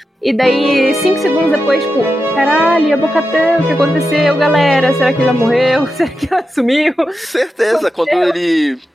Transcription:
0.42 harp G#3 D#4 F#4, violin section B4
0.47 harp B4
0.64 violin section C#5
0.72 harp G#3 D#4 F#4
0.77 harp B4
0.84 violin section D#5
1.01 harp G#3 D#4 F#4
1.06 harp B4
1.23 violin section B4
1.40 harp G#3 D#4 F#4
1.46 harp B4
1.54 violin section D#5
1.63 violin section C#5
2.00 harp A3 A4 C#5, violin section B4
2.05 harp E5
2.22 violin section C#5
2.30 harp A3 A4 C#5
2.35 harp E5
2.42 violin section D#5
2.59 harp A3 A4 C#5
2.64 harp E5
2.99 harp A3 A4 C#5, violin section C#5
3.04 harp E5
3.38 harp A3 A4 C#5
3.43 harp E5
3.58 harp E3 E4 G#4, violin section B4
3.63 harp B4
3.80 violin section C#5
3.88 harp E3 E4 G#4
3.93 harp B4
4.00 violin section D#5
4.17 harp E3 E4 G#4
4.22 harp B4
4.40 violin section B4
4.56 harp E3 E4 G#4
4.61 harp B4
4.69 violin section D#5
4.79 violin section C#5
5.15 harp C#3 C#4 E4, violin section B4
5.21 harp G#4
5.38 violin section C#5
5.46 harp C#3 C#4 E4
5.51 harp F#4
5.58 violin section D#5
5.75 harp C#3 C#4 E4
5.80 harp F#4
6.14 harp C#3 C#4 E4, violin section C#5
6.19 harp B4
6.36 violin section B4
6.54 harp C#3 C#4 E4, violin section C#5
6.59 harp F#4

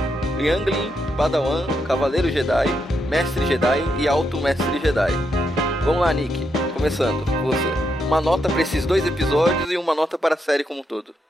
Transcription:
Already playing: fingered electric bass A#1, tine electric piano C4 D#4, horn section G4 C5 D#5
0.00 tine electric piano G4 D#5
0.22 fingered electric bass C2, tine electric piano C4 D#4 G4 C5, kick, closed hi-hat
0.47 tine electric piano C4 D#4 G4 A#4, kick, closed hi-hat
0.59 fingered electric bass G1
0.71 tine electric piano C4 D#4 G4 A#4, clean electric guitar C4 D#4 G4 C5, snare, closed hi-hat
0.95 fingered electric bass A#1, tine electric piano C4 D#4 G4 D#5, closed hi-hat
1.08 fingered electric bass C2, kick
1.19 fingered electric bass C3, tine electric piano C4 D#4 G4 A#4, kick, closed hi-hat
1.43 fingered electric bass C2, tine electric piano C4 D#4 G4 C5, closed hi-hat
1.68 fingered electric bass D#2, tine electric piano C4 D#4 G4 A#4, clean electric guitar C4 D#4 G4 C5, snare, closed hi-hat
1.92 fingered electric bass G1, tine electric piano C4 D#4 G4 C5, clean electric guitar C4 D#4 G4 C5, closed hi-hat
2.16 fingered electric bass F1, tine electric piano C4 F4 G#4 C5, kick, crash
2.39 tine electric piano C4 F4 G#4 C5, closed hi-hat
2.53 fingered electric bass G#1
2.64 tine electric piano C4 F4 G#4 C5, clean electric guitar C4 F4 G#4 C5, horn section F4 G#4 C5, snare, closed hi-hat
2.79 snare
2.89 fingered electric bass A#1, tine electric piano C4 F4 G#4 C5, kick, closed hi-hat
3.02 fingered electric bass C2
3.13 fingered electric bass C2, tine electric piano C4 F4 G#4 C5, horn section F4 G#4 C5, closed hi-hat
3.37 fingered electric bass F2, tine electric piano C4 F4 G#4 C5, horn section F4 G#4 C5, kick, closed hi-hat
3.61 fingered electric bass F1, tine electric piano C4 F4 G#4 C5, clean electric guitar C4 F4 G#4 C5, horn section F4 G#4 C5, snare, closed hi-hat
3.85 fingered electric bass G1, tine electric piano C4 F4 G#4 C5, kick, open hi-hat
4.10 fingered electric bass F1, tine electric piano C4 F4 G#4 C5, closed hi-hat
4.34 tine electric piano C4 F4 G#4 C5, closed hi-hat
4.47 fingered electric bass F1
4.58 tine electric piano C4 F4 G#4 C5, clean electric guitar C4 F4 G#4 C5, horn section F4 G#4 C5, snare, closed hi-hat
4.83 fingered electric bass G#1, tine electric piano C4 F4 G#4 C5, kick, closed hi-hat
4.96 fingered electric bass A#1
5.08 fingered electric bass C2, tine electric piano C4 F4 G#4 C5, horn section F4 G#4 C5, kick, closed hi-hat
5.32 fingered electric bass F2, tine electric piano C4 F4 G#4 D#5, horn section F4 G#4 C5, kick, closed hi-hat
5.46 snare
5.57 fingered electric bass G#1, clean electric guitar C4 F4 G#4 C5, tine electric piano C4 F4 G#4 C5, horn section F4 G#4 C5, snare, closed hi-hat
5.81 fingered electric bass A#1, tine electric piano C4 F4 G#4 D#5, kick, closed hi-hat
6.05 fingered electric bass C2, tine electric piano C4 D#4 G4 C5, kick, closed hi-hat
6.29 tine electric piano C4 D#4 G4 C5, closed hi-hat
6.42 fingered electric bass D#2
6.54 tine electric piano C4 D#4 G4 C5, clean electric guitar C4 D#4 G4 C5, horn section D#4 G4 C5, snare, closed hi-hat
6.78 fingered electric bass F2, tine electric piano C4 D#4 G4 C5, kick, closed hi-hat
6.91 fingered electric bass G2
7.03 fingered electric bass G1, tine electric piano C4 D#4 G4 C5, horn section D#4 G4 C5, closed hi-hat
7.26 fingered electric bass C3, tine electric piano C4 D#4 G4 C5, horn section D#4 G4 C5, kick, closed hi-hat
7.51 fingered electric bass D#2, tine electric piano C4 D#4 G4 C5, clean electric guitar C4 D#4 G4 C5, horn section D#4 G4 C5, snare, closed hi-hat
7.76 tine electric piano C4 D#4 G4 C5, kick, closed hi-hat
7.88 fingered electric bass C2
8.00 fingered electric bass C2, tine electric piano C4 D#4 G4 D#5, closed hi-hat
8.24 tine electric piano C4 D#4 G4 A#4, closed hi-hat
8.37 fingered electric bass C#2
8.48 tine electric piano C4 D#4 G4 C5, clean electric guitar C4 D#4 G4 C5, horn section D#4 G4 C5, snare, closed hi-hat
8.72 fingered electric bass D#2, tine electric piano C4 D#4 G4 C5, kick, closed hi-hat
8.85 fingered electric bass D#2
8.96 fingered electric bass G1, tine electric piano C4 D#4 G4 C5, horn section D#4 G4 C5, closed hi-hat
9.20 fingered electric bass C3, tine electric piano C4 D#4 G4 C5, horn section D#4 G4 C5, kick, closed hi-hat
9.46 fingered electric bass F1, tine electric piano C4 D#4 G4 D#5, clean electric guitar C4 D#4 G4 C5, horn section D#4 G4 C5, snare, closed hi-hat

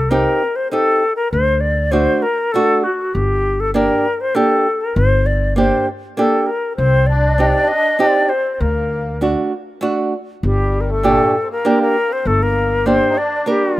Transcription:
Already playing: upright bass C2, flute A4
0.10 nylon-string guitar C4 D#4 G4, flute A#4
0.56 flute C5
0.71 nylon-string guitar C4 D#4 G4, flute A4
1.16 flute A#4
1.32 upright bass D2, flute C5
1.61 flute D5
1.91 nylon-string guitar A3 D4 F#4, flute C5
2.22 flute A#4
2.52 nylon-string guitar A3 D4 F#4, flute A4
2.84 flute F#4
3.14 upright bass G1, flute G4
3.60 flute A4
3.74 nylon-string guitar A#3 D4 G4, flute A#4
4.21 flute C5
4.35 nylon-string guitar A#3 D4 G4, flute A4
4.81 flute A#4
4.95 upright bass G1, flute C5
5.26 flute D5
5.56 nylon-string guitar A#3 D4 G4, flute C5
6.17 nylon-string guitar A#3 D4 G4, flute A4
6.46 flute A#4
6.76 upright bass C2, accordion C4, flute C5
7.07 accordion D4, flute D5
7.38 nylon-string guitar C4 D#4 G4
7.55 accordion D4
7.68 flute D#5
7.98 nylon-string guitar C4 D#4 G4, accordion D4, flute D5
8.08 accordion C4
8.16 accordion D4
8.24 accordion D4
8.29 accordion C4, flute C5
8.54 accordion C4, flute C5
8.60 upright bass D2, accordion A#3, flute A#4
9.21 nylon-string guitar A3 D4 F#4
9.81 nylon-string guitar A3 D4 F#4
10.43 upright bass G1, accordion G3, flute G4
10.81 flute A#4
10.89 accordion A3, flute A4
11.03 nylon-string guitar A#2 D4 G4
11.41 accordion C4
11.49 accordion A#3, flute A#4
11.65 nylon-string guitar A#3 D4 G4
11.72 accordion C4
11.79 accordion A#3, flute A#4
12.08 accordion C4
12.13 flute C5
12.24 upright bass G1, accordion A3, flute A4
12.40 accordion A#3, flute A#4
12.85 nylon-string guitar A#3 D4 G4, accordion C4, flute C5
13.09 accordion D#4
13.16 accordion D4, flute D5
13.46 accordion G3, nylon-string guitar A#3 D4 A#4, flute G4

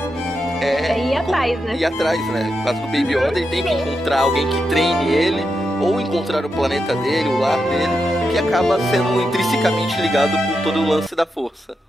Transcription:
Already playing: cello E2, viola D4, violin B4
0.16 cello F2, viola C4, violin A4 G5
0.35 violin F5
0.54 violin D5
0.74 cello E2, violin E5
1.32 viola E4, violin G#4
1.92 cello A2, violin A4 C6
2.12 violin B5
2.31 violin A5
2.50 violin G5
2.69 violin F5
2.87 violin G5
3.04 cello E2, viola E4, violin B4 G#5
3.34 violin A5
3.43 violin G#5
3.61 violin E5
3.79 violin D5
3.97 violin E5
4.15 cello E2, viola G4, violin B4 B5
4.34 violin A5
4.53 violin G5
4.72 cello F2, viola F4, violin A4 F5
4.92 violin D5
5.02 viola E4
5.13 violin C5
5.31 cello G2, viola D4, violin G4 B4
5.92 violin G4
6.12 violin F4
6.31 violin E4
6.51 cello E2, violin E4 E5
6.71 cello G2, violin G4 G5
6.89 cello B2, violin B4 B5
7.08 cello A2, violin A4 A5, viola C5
7.47 cello G2, violin G4 G5
7.66 cello F2, violin F4 F5
8.21 cello E2, violin E4 E5, viola A4
8.39 cello D2, violin D4 D5
8.58 cello F2, violin F4 F5
8.76 cello B2, viola G4, violin B4 G5
8.95 violin D5 A5
9.14 violin B4 B5
9.33 cello A2, viola F4, violin A5 C6
9.53 viola A4, violin F5
9.71 viola C5, violin A5
9.91 cello G2, viola E5, violin G5
10.12 violin E5
10.31 violin G5
10.51 cello G2, violin D5
10.71 violin B4
10.90 violin D5

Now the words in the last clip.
é, é ir atrás, né? Ir atrás, né? Por causa do Baby uhum, Yoda, ele tem que encontrar alguém que treine ele, ou encontrar o planeta dele, o lar dele, que acaba sendo intrinsecamente ligado com todo o lance da força.